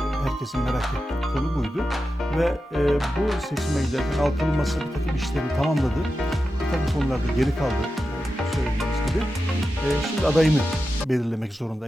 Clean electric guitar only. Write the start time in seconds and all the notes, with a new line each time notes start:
0.13 C4
0.27 D#4
0.54 muted clean electric guitar stroke
0.68 A#3
0.96 C4
1.09 muted clean electric guitar stroke
1.23 F4
1.37 D4
1.64 A#3
1.78 muted clean electric guitar stroke
1.92 C4
2.06 muted clean electric guitar stroke
2.33 C4
2.47 D4
2.75 muted clean electric guitar stroke
2.88 A#3
3.16 C4
3.30 muted clean electric guitar stroke
3.43 C4
3.57 D#4
3.85 muted clean electric guitar stroke
3.98 A#3
4.12 muted clean electric guitar stroke
4.26 C4
4.40 D#4
4.81 A#3
4.95 muted clean electric guitar stroke
5.09 C4
5.22 A#3
5.36 muted clean electric guitar stroke
5.64 F4
5.77 D#4
5.91 muted clean electric guitar stroke
6.05 A#3
6.32 D#4
6.46 muted clean electric guitar stroke
6.74 C4
7.01 A#3
7.15 muted clean electric guitar stroke
7.29 D#4
7.43 C4
7.70 muted clean electric guitar stroke
7.84 A#3
7.98 A#3
8.25 muted clean electric guitar stroke
8.39 C4
8.53 muted clean electric guitar stroke
8.66 D4
8.80 F4
9.21 G#3
9.35 muted clean electric guitar stroke
9.49 C4
9.63 A#3
9.77 muted clean electric guitar stroke
10.04 C4
10.18 A#3
10.31 muted clean electric guitar stroke
10.45 A#3
10.73 D4
10.87 muted clean electric guitar stroke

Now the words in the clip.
herkesin merak ettiği konu buydu. Ve e, bu seçime giderken altılı masa bir takım işlerini tamamladı. Bir takım konularda geri kaldı e, söylediğimiz gibi. E, şimdi adayını belirlemek zorunda.